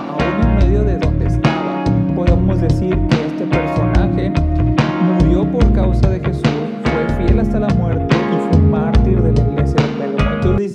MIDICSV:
0, 0, Header, 1, 7, 480
1, 0, Start_track
1, 0, Key_signature, -6, "minor"
1, 0, Tempo, 833333
1, 1312, Time_signature, 4, 2, 24, 8
1, 6096, End_track
2, 0, Start_track
2, 0, Title_t, "Ambient pad"
2, 0, Program_c, 0, 92
2, 0, Note_on_c, 0, 54, 78
2, 0, Note_on_c, 0, 63, 89
2, 0, Note_on_c, 0, 73, 81
2, 0, Note_on_c, 0, 77, 99
2, 1291, Note_off_c, 0, 73, 0
2, 1312, Note_on_c, 0, 75, 81
2, 3208, Note_off_c, 0, 54, 0
2, 3208, Note_off_c, 0, 63, 0
2, 3213, Note_off_c, 0, 75, 0
2, 3230, Note_on_c, 0, 61, 93
2, 3230, Note_on_c, 0, 68, 80
2, 3231, Note_on_c, 0, 70, 81
2, 6096, Note_off_c, 0, 61, 0
2, 6096, Note_off_c, 0, 68, 0
2, 6096, Note_off_c, 0, 70, 0
2, 6096, Note_off_c, 0, 77, 0
2, 6096, End_track
3, 0, Start_track
3, 0, Title_t, "Clean electric guitar"
3, 0, Program_c, 1, 27
3, 109, Note_on_c, 1, 54, 86
3, 113, Note_on_c, 1, 63, 85
3, 114, Note_on_c, 1, 61, 73
3, 119, Note_on_c, 1, 65, 91
3, 351, Note_off_c, 1, 54, 0
3, 351, Note_off_c, 1, 61, 0
3, 353, Note_off_c, 1, 63, 0
3, 354, Note_off_c, 1, 65, 0
3, 830, Note_on_c, 1, 54, 96
3, 835, Note_on_c, 1, 61, 66
3, 835, Note_on_c, 1, 63, 82
3, 838, Note_on_c, 1, 68, 101
3, 1071, Note_off_c, 1, 54, 0
3, 1072, Note_off_c, 1, 61, 0
3, 1073, Note_off_c, 1, 63, 0
3, 1075, Note_off_c, 1, 68, 0
3, 2028, Note_on_c, 1, 54, 83
3, 2032, Note_on_c, 1, 61, 66
3, 2032, Note_on_c, 1, 63, 86
3, 2036, Note_on_c, 1, 65, 81
3, 2270, Note_off_c, 1, 54, 0
3, 2271, Note_off_c, 1, 61, 0
3, 2272, Note_off_c, 1, 63, 0
3, 2273, Note_off_c, 1, 65, 0
3, 2751, Note_on_c, 1, 54, 92
3, 2753, Note_on_c, 1, 61, 87
3, 2757, Note_on_c, 1, 63, 74
3, 2757, Note_on_c, 1, 65, 103
3, 2991, Note_off_c, 1, 54, 0
3, 2992, Note_off_c, 1, 61, 0
3, 2993, Note_off_c, 1, 63, 0
3, 2994, Note_off_c, 1, 65, 0
3, 3946, Note_on_c, 1, 56, 90
3, 3949, Note_on_c, 1, 58, 75
3, 3951, Note_on_c, 1, 61, 91
3, 3954, Note_on_c, 1, 65, 87
3, 4189, Note_off_c, 1, 56, 0
3, 4189, Note_off_c, 1, 58, 0
3, 4191, Note_off_c, 1, 61, 0
3, 4192, Note_off_c, 1, 65, 0
3, 4667, Note_on_c, 1, 56, 88
3, 4671, Note_on_c, 1, 61, 88
3, 4672, Note_on_c, 1, 58, 79
3, 4675, Note_on_c, 1, 65, 101
3, 4910, Note_off_c, 1, 56, 0
3, 4911, Note_off_c, 1, 58, 0
3, 4912, Note_off_c, 1, 61, 0
3, 4912, Note_off_c, 1, 65, 0
3, 5865, Note_on_c, 1, 56, 101
3, 5870, Note_on_c, 1, 58, 75
3, 5870, Note_on_c, 1, 61, 83
3, 5872, Note_on_c, 1, 68, 102
3, 6096, Note_off_c, 1, 56, 0
3, 6096, Note_off_c, 1, 58, 0
3, 6096, Note_off_c, 1, 61, 0
3, 6096, Note_off_c, 1, 68, 0
3, 6096, End_track
4, 0, Start_track
4, 0, Title_t, "FM electric piano"
4, 0, Program_c, 2, 5
4, 0, Control_c, 2, 64, 127
4, 0, Note_on_c, 2, 51, 89
4, 0, Note_on_c, 2, 54, 79
4, 0, Note_on_c, 2, 61, 78
4, 0, Note_on_c, 2, 65, 100
4, 321, Note_off_c, 2, 51, 0
4, 324, Note_off_c, 2, 54, 0
4, 327, Note_off_c, 2, 61, 0
4, 329, Note_off_c, 2, 65, 0
4, 347, Note_on_c, 2, 51, 87
4, 351, Note_on_c, 2, 54, 78
4, 353, Note_on_c, 2, 61, 80
4, 356, Note_on_c, 2, 65, 96
4, 480, Note_off_c, 2, 51, 0
4, 482, Note_off_c, 2, 54, 0
4, 483, Note_off_c, 2, 61, 0
4, 484, Note_off_c, 2, 65, 0
4, 1070, Note_on_c, 2, 51, 95
4, 1073, Note_on_c, 2, 54, 87
4, 1075, Note_on_c, 2, 61, 87
4, 1284, Note_off_c, 2, 51, 0
4, 1286, Note_off_c, 2, 54, 0
4, 1287, Note_off_c, 2, 61, 0
4, 1308, Note_on_c, 2, 51, 85
4, 1313, Note_on_c, 2, 54, 80
4, 1318, Note_on_c, 2, 61, 77
4, 1325, Note_on_c, 2, 65, 94
4, 2244, Note_off_c, 2, 51, 0
4, 2246, Note_off_c, 2, 54, 0
4, 2249, Note_off_c, 2, 61, 0
4, 2252, Note_off_c, 2, 65, 0
4, 2270, Note_on_c, 2, 51, 85
4, 2273, Note_on_c, 2, 54, 82
4, 2276, Note_on_c, 2, 61, 83
4, 2279, Note_on_c, 2, 65, 96
4, 2401, Note_off_c, 2, 51, 0
4, 2403, Note_off_c, 2, 54, 0
4, 2404, Note_off_c, 2, 61, 0
4, 2406, Note_off_c, 2, 65, 0
4, 2988, Note_on_c, 2, 51, 98
4, 2990, Note_on_c, 2, 54, 86
4, 2994, Note_on_c, 2, 61, 83
4, 3204, Note_off_c, 2, 51, 0
4, 3205, Note_off_c, 2, 54, 0
4, 3207, Note_off_c, 2, 61, 0
4, 3224, Note_on_c, 2, 49, 90
4, 3230, Note_on_c, 2, 56, 81
4, 3235, Note_on_c, 2, 58, 80
4, 3238, Control_c, 2, 64, 0
4, 3242, Note_on_c, 2, 65, 98
4, 3353, Control_c, 2, 64, 127
4, 4161, Note_off_c, 2, 49, 0
4, 4165, Note_off_c, 2, 56, 0
4, 4167, Note_off_c, 2, 58, 0
4, 4171, Note_off_c, 2, 65, 0
4, 4189, Note_on_c, 2, 49, 85
4, 4191, Note_on_c, 2, 56, 83
4, 4195, Note_on_c, 2, 58, 78
4, 4197, Note_on_c, 2, 65, 103
4, 4321, Note_off_c, 2, 49, 0
4, 4322, Note_off_c, 2, 56, 0
4, 4324, Note_off_c, 2, 58, 0
4, 4324, Note_off_c, 2, 65, 0
4, 4907, Note_on_c, 2, 49, 94
4, 4910, Note_on_c, 2, 56, 89
4, 4913, Note_on_c, 2, 58, 86
4, 4915, Note_on_c, 2, 68, 103
4, 5123, Note_off_c, 2, 49, 0
4, 5124, Note_off_c, 2, 56, 0
4, 5126, Note_off_c, 2, 58, 0
4, 5127, Note_off_c, 2, 68, 0
4, 5144, Note_on_c, 2, 49, 85
4, 5149, Note_on_c, 2, 56, 80
4, 5156, Note_on_c, 2, 58, 82
4, 5162, Note_on_c, 2, 65, 94
4, 6082, Note_off_c, 2, 49, 0
4, 6084, Note_off_c, 2, 56, 0
4, 6087, Note_off_c, 2, 58, 0
4, 6090, Note_off_c, 2, 65, 0
4, 6096, End_track
5, 0, Start_track
5, 0, Title_t, "Analog synth bass"
5, 0, Program_c, 3, 38
5, 243, Note_on_c, 3, 34, 91
5, 536, Note_off_c, 3, 34, 0
5, 593, Note_on_c, 3, 27, 103
5, 724, Note_on_c, 3, 34, 92
5, 733, Note_off_c, 3, 27, 0
5, 798, Note_off_c, 3, 34, 0
5, 1075, Note_on_c, 3, 34, 104
5, 1163, Note_off_c, 3, 34, 0
5, 1312, Note_on_c, 3, 27, 103
5, 1616, Note_off_c, 3, 27, 0
5, 1686, Note_on_c, 3, 30, 87
5, 1759, Note_off_c, 3, 30, 0
5, 2165, Note_on_c, 3, 34, 92
5, 2457, Note_off_c, 3, 34, 0
5, 2513, Note_on_c, 3, 27, 103
5, 2643, Note_on_c, 3, 34, 94
5, 2652, Note_off_c, 3, 27, 0
5, 2717, Note_off_c, 3, 34, 0
5, 2992, Note_on_c, 3, 34, 102
5, 3081, Note_off_c, 3, 34, 0
5, 3235, Note_on_c, 3, 34, 102
5, 3537, Note_off_c, 3, 34, 0
5, 3601, Note_on_c, 3, 37, 89
5, 3676, Note_off_c, 3, 37, 0
5, 4083, Note_on_c, 3, 29, 88
5, 4376, Note_off_c, 3, 29, 0
5, 4432, Note_on_c, 3, 34, 97
5, 4563, Note_on_c, 3, 29, 88
5, 4571, Note_off_c, 3, 34, 0
5, 4637, Note_off_c, 3, 29, 0
5, 4909, Note_on_c, 3, 41, 97
5, 5000, Note_off_c, 3, 41, 0
5, 5154, Note_on_c, 3, 34, 101
5, 5457, Note_off_c, 3, 34, 0
5, 5523, Note_on_c, 3, 37, 85
5, 5597, Note_off_c, 3, 37, 0
5, 6004, Note_on_c, 3, 29, 94
5, 6096, Note_off_c, 3, 29, 0
5, 6096, End_track
6, 0, Start_track
6, 0, Title_t, "Muted clean electric guitar strokes"
6, 588, Note_on_c, 9, 29, 116
6, 646, Note_off_c, 9, 29, 0
6, 724, Note_on_c, 9, 29, 35
6, 781, Note_off_c, 9, 29, 0
6, 1308, Note_on_c, 9, 29, 114
6, 1366, Note_off_c, 9, 29, 0
6, 1441, Note_on_c, 9, 29, 32
6, 1499, Note_off_c, 9, 29, 0
6, 1680, Note_on_c, 9, 29, 90
6, 1738, Note_off_c, 9, 29, 0
6, 1789, Note_on_c, 9, 29, 33
6, 1846, Note_off_c, 9, 29, 0
6, 2506, Note_on_c, 9, 29, 122
6, 2564, Note_off_c, 9, 29, 0
6, 2641, Note_on_c, 9, 29, 34
6, 2699, Note_off_c, 9, 29, 0
6, 3228, Note_on_c, 9, 29, 117
6, 3286, Note_off_c, 9, 29, 0
6, 3361, Note_on_c, 9, 29, 32
6, 3418, Note_off_c, 9, 29, 0
6, 3597, Note_on_c, 9, 29, 90
6, 3655, Note_off_c, 9, 29, 0
6, 3708, Note_on_c, 9, 29, 35
6, 3766, Note_off_c, 9, 29, 0
6, 4427, Note_on_c, 9, 29, 116
6, 4485, Note_off_c, 9, 29, 0
6, 4560, Note_on_c, 9, 29, 33
6, 4617, Note_off_c, 9, 29, 0
6, 5147, Note_on_c, 9, 29, 114
6, 5204, Note_off_c, 9, 29, 0
6, 5279, Note_on_c, 9, 29, 33
6, 5337, Note_off_c, 9, 29, 0
6, 5518, Note_on_c, 9, 29, 89
6, 5576, Note_off_c, 9, 29, 0
6, 5628, Note_on_c, 9, 29, 33
6, 5685, Note_off_c, 9, 29, 0
6, 6096, End_track
7, 0, Start_track
7, 0, Title_t, "Drums"
7, 113, Note_on_c, 9, 38, 61
7, 113, Note_on_c, 9, 42, 62
7, 113, Note_on_c, 9, 63, 64
7, 170, Note_off_c, 9, 38, 0
7, 170, Note_off_c, 9, 42, 0
7, 170, Note_off_c, 9, 63, 0
7, 244, Note_on_c, 9, 42, 36
7, 244, Note_on_c, 9, 63, 35
7, 302, Note_off_c, 9, 42, 0
7, 302, Note_off_c, 9, 63, 0
7, 351, Note_on_c, 9, 36, 115
7, 354, Note_on_c, 9, 42, 76
7, 354, Note_on_c, 9, 63, 27
7, 408, Note_off_c, 9, 36, 0
7, 411, Note_off_c, 9, 42, 0
7, 411, Note_off_c, 9, 63, 0
7, 594, Note_on_c, 9, 42, 62
7, 594, Note_on_c, 9, 63, 61
7, 651, Note_off_c, 9, 42, 0
7, 651, Note_off_c, 9, 63, 0
7, 724, Note_on_c, 9, 63, 38
7, 782, Note_off_c, 9, 63, 0
7, 833, Note_on_c, 9, 38, 116
7, 833, Note_on_c, 9, 42, 75
7, 833, Note_on_c, 9, 63, 27
7, 891, Note_off_c, 9, 38, 0
7, 891, Note_off_c, 9, 42, 0
7, 891, Note_off_c, 9, 63, 0
7, 1073, Note_on_c, 9, 42, 64
7, 1073, Note_on_c, 9, 63, 63
7, 1131, Note_off_c, 9, 42, 0
7, 1131, Note_off_c, 9, 63, 0
7, 1204, Note_on_c, 9, 63, 36
7, 1262, Note_off_c, 9, 63, 0
7, 1312, Note_on_c, 9, 36, 108
7, 1313, Note_on_c, 9, 42, 73
7, 1313, Note_on_c, 9, 63, 27
7, 1369, Note_off_c, 9, 36, 0
7, 1370, Note_off_c, 9, 42, 0
7, 1370, Note_off_c, 9, 63, 0
7, 1553, Note_on_c, 9, 42, 61
7, 1553, Note_on_c, 9, 63, 66
7, 1611, Note_off_c, 9, 42, 0
7, 1611, Note_off_c, 9, 63, 0
7, 1686, Note_on_c, 9, 63, 38
7, 1743, Note_off_c, 9, 63, 0
7, 1794, Note_on_c, 9, 38, 122
7, 1794, Note_on_c, 9, 42, 80
7, 1794, Note_on_c, 9, 63, 28
7, 1852, Note_off_c, 9, 38, 0
7, 1852, Note_off_c, 9, 42, 0
7, 1852, Note_off_c, 9, 63, 0
7, 2034, Note_on_c, 9, 42, 66
7, 2034, Note_on_c, 9, 63, 66
7, 2092, Note_off_c, 9, 42, 0
7, 2092, Note_off_c, 9, 63, 0
7, 2166, Note_on_c, 9, 42, 34
7, 2166, Note_on_c, 9, 63, 35
7, 2223, Note_off_c, 9, 42, 0
7, 2223, Note_off_c, 9, 63, 0
7, 2274, Note_on_c, 9, 42, 77
7, 2274, Note_on_c, 9, 63, 28
7, 2275, Note_on_c, 9, 36, 119
7, 2331, Note_off_c, 9, 42, 0
7, 2331, Note_off_c, 9, 63, 0
7, 2332, Note_off_c, 9, 36, 0
7, 2513, Note_on_c, 9, 42, 62
7, 2513, Note_on_c, 9, 63, 65
7, 2571, Note_off_c, 9, 42, 0
7, 2571, Note_off_c, 9, 63, 0
7, 2646, Note_on_c, 9, 63, 38
7, 2703, Note_off_c, 9, 63, 0
7, 2755, Note_on_c, 9, 38, 115
7, 2755, Note_on_c, 9, 42, 79
7, 2755, Note_on_c, 9, 63, 28
7, 2813, Note_off_c, 9, 38, 0
7, 2813, Note_off_c, 9, 42, 0
7, 2813, Note_off_c, 9, 63, 0
7, 2995, Note_on_c, 9, 42, 65
7, 2995, Note_on_c, 9, 63, 68
7, 3052, Note_off_c, 9, 42, 0
7, 3052, Note_off_c, 9, 63, 0
7, 3126, Note_on_c, 9, 63, 37
7, 3184, Note_off_c, 9, 63, 0
7, 3233, Note_on_c, 9, 42, 79
7, 3233, Note_on_c, 9, 63, 28
7, 3235, Note_on_c, 9, 36, 111
7, 3291, Note_off_c, 9, 42, 0
7, 3291, Note_off_c, 9, 63, 0
7, 3292, Note_off_c, 9, 36, 0
7, 3473, Note_on_c, 9, 42, 67
7, 3473, Note_on_c, 9, 63, 67
7, 3478, Note_on_c, 9, 36, 93
7, 3531, Note_off_c, 9, 42, 0
7, 3531, Note_off_c, 9, 63, 0
7, 3535, Note_off_c, 9, 36, 0
7, 3605, Note_on_c, 9, 63, 38
7, 3663, Note_off_c, 9, 63, 0
7, 3713, Note_on_c, 9, 38, 113
7, 3713, Note_on_c, 9, 42, 82
7, 3713, Note_on_c, 9, 63, 30
7, 3770, Note_off_c, 9, 38, 0
7, 3770, Note_off_c, 9, 42, 0
7, 3770, Note_off_c, 9, 63, 0
7, 3953, Note_on_c, 9, 38, 60
7, 3953, Note_on_c, 9, 42, 67
7, 3953, Note_on_c, 9, 63, 67
7, 4010, Note_off_c, 9, 38, 0
7, 4010, Note_off_c, 9, 42, 0
7, 4010, Note_off_c, 9, 63, 0
7, 4084, Note_on_c, 9, 42, 36
7, 4084, Note_on_c, 9, 63, 38
7, 4141, Note_off_c, 9, 42, 0
7, 4141, Note_off_c, 9, 63, 0
7, 4193, Note_on_c, 9, 42, 77
7, 4193, Note_on_c, 9, 63, 28
7, 4198, Note_on_c, 9, 36, 126
7, 4250, Note_off_c, 9, 42, 0
7, 4250, Note_off_c, 9, 63, 0
7, 4255, Note_off_c, 9, 36, 0
7, 4433, Note_on_c, 9, 42, 62
7, 4433, Note_on_c, 9, 63, 69
7, 4491, Note_off_c, 9, 42, 0
7, 4491, Note_off_c, 9, 63, 0
7, 4564, Note_on_c, 9, 63, 40
7, 4622, Note_off_c, 9, 63, 0
7, 4674, Note_on_c, 9, 38, 116
7, 4674, Note_on_c, 9, 42, 80
7, 4674, Note_on_c, 9, 63, 28
7, 4731, Note_off_c, 9, 38, 0
7, 4731, Note_off_c, 9, 42, 0
7, 4731, Note_off_c, 9, 63, 0
7, 4912, Note_on_c, 9, 42, 66
7, 4912, Note_on_c, 9, 63, 72
7, 4970, Note_off_c, 9, 42, 0
7, 4970, Note_off_c, 9, 63, 0
7, 5045, Note_on_c, 9, 63, 39
7, 5103, Note_off_c, 9, 63, 0
7, 5153, Note_on_c, 9, 42, 80
7, 5153, Note_on_c, 9, 63, 28
7, 5154, Note_on_c, 9, 36, 127
7, 5210, Note_off_c, 9, 42, 0
7, 5210, Note_off_c, 9, 63, 0
7, 5212, Note_off_c, 9, 36, 0
7, 5393, Note_on_c, 9, 42, 68
7, 5393, Note_on_c, 9, 63, 71
7, 5451, Note_off_c, 9, 42, 0
7, 5451, Note_off_c, 9, 63, 0
7, 5524, Note_on_c, 9, 63, 39
7, 5582, Note_off_c, 9, 63, 0
7, 5633, Note_on_c, 9, 38, 121
7, 5633, Note_on_c, 9, 42, 85
7, 5633, Note_on_c, 9, 63, 31
7, 5691, Note_off_c, 9, 38, 0
7, 5691, Note_off_c, 9, 42, 0
7, 5691, Note_off_c, 9, 63, 0
7, 5871, Note_on_c, 9, 42, 69
7, 5871, Note_on_c, 9, 63, 68
7, 5873, Note_on_c, 9, 36, 62
7, 5928, Note_off_c, 9, 42, 0
7, 5928, Note_off_c, 9, 63, 0
7, 5931, Note_off_c, 9, 36, 0
7, 6003, Note_on_c, 9, 42, 36
7, 6003, Note_on_c, 9, 63, 39
7, 6061, Note_off_c, 9, 42, 0
7, 6061, Note_off_c, 9, 63, 0
7, 6096, End_track
0, 0, End_of_file